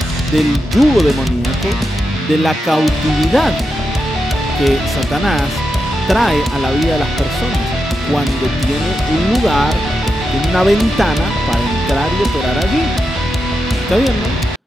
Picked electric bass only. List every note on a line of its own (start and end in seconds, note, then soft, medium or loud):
0.01 0.34 E1 loud
0.37 0.54 A#1 loud
0.55 0.72 E1 medium
0.72 1.06 E1 loud
1.09 1.26 G1 loud
1.27 1.44 E1 medium
1.45 1.62 F1 loud
1.63 1.79 A#1 medium
1.80 2.14 G1 loud
2.88 2.99 D1 medium
3.07 3.17 F#1 medium
3.23 3.34 D1 medium
3.40 3.51 D1 medium
3.59 3.70 D1 loud
3.78 3.89 D1 loud
3.95 4.06 D1 loud
4.13 4.24 D1 medium
4.31 4.42 D1 loud
4.48 4.59 D1 medium
4.66 4.78 D1 loud
4.84 4.95 D1 loud
5.02 5.14 D1 loud
5.20 5.32 G1 medium
5.38 5.49 D1 loud
5.56 5.67 D1 medium
5.74 5.85 D1 loud
5.91 6.03 E1 medium
6.10 6.21 D1 loud
6.28 6.39 D1 medium
6.46 6.57 D1 medium
6.64 6.75 D1 medium
6.83 6.94 D1 medium
6.99 7.11 D1 medium
7.18 7.30 E1 medium
7.35 7.47 E1 medium
7.54 7.66 E1 medium
7.71 7.83 E1 loud
7.91 8.02 E1 medium
8.08 8.20 A1 medium
8.27 8.38 E1 medium
8.44 8.55 E1 medium
8.63 8.74 D1 loud
8.79 8.91 F#1 medium
8.99 9.10 D1 loud
9.16 9.28 D1 medium
9.35 9.46 D1 medium
9.53 9.64 D1 loud
9.71 9.83 D1 medium
9.89 10.00 D1 medium
10.08 10.19 D1 medium
10.26 10.37 D1 medium
10.44 10.55 D1 medium
10.63 10.74 D1 loud
10.81 10.92 D1 loud
10.99 11.10 G1 loud
11.17 11.28 D1 medium
11.35 11.46 D1 medium
11.53 11.64 D1 loud
11.71 11.82 E1 medium
11.89 12.00 D1 medium
12.07 12.18 D1 loud
12.26 12.36 D1 loud
12.43 12.54 D1 loud
12.62 12.73 D1 medium
12.80 12.91 D1 medium
12.98 13.09 E1 loud
13.16 13.27 E1 medium
13.34 13.45 E1 medium
13.52 13.63 E1 loud
13.70 13.81 B0 medium
13.88 13.99 E1 medium
14.07 14.17 B0 medium
14.26 14.36 B0 medium
14.43 14.56 B0 loud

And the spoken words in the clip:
del yugo demoníaco, de la cautividad que Satanás trae a la vida de las personas cuando tiene un lugar o cuando tiene una ventana para entrar y operar allí. Está bien, ¿no?